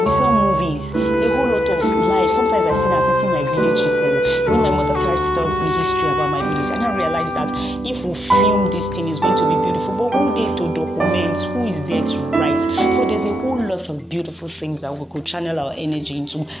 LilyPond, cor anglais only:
\new Staff \with { instrumentName = "Cor anglais" } { \time 3/4 \key g \major \tempo 4 = 67 cis''8 r8 b'4 a'4 | c''4 b'4 a'8 fis'8 | fis'4 g'4. r8 | r2. |
r2. | }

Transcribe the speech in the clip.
We sell movies, a whole lot of life. Sometimes I see I see my village people. When my mother tries to tell me history about my village, and I realize that if we film this thing, it's going to be beautiful. But who there to document? Who is there to write? So there's a whole lot of beautiful things that we could channel our energy into.